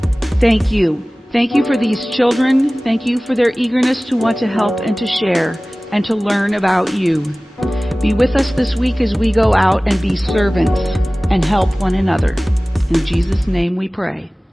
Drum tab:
HH |xxxxxxo---------|xxxxxxx-xxxxxx--|xxxxxxx-xxxxxx--|xxxxxxx-xxxxxx--|
SD |--o-------------|--------o-------|--------o-------|--------o-------|
BD |o--o--o---------|----------------|----------------|----------------|

HH |xxxxxxo-xxxxxx--|xxxxxxx-xxxxxx--|xxxxxxx-xxxxxx--|xxxxxxx-xxxxxx--|
SD |--o-----o-------|--------o-------|--------o-------|--------o-------|
BD |----------------|o--o--o---o-----|o--o--o---o-o---|o--o--o---o-----|

HH |xxxxxxo-xxxxxx--|
SD |--o-----o-------|
BD |o--o--o---o-o---|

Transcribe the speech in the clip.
thank you. Thank you for these children. Thank you for their eagerness to want to help and to share and to learn about you. Be with us this week as we go out and be servants and help one another. In Jesus' name we pray.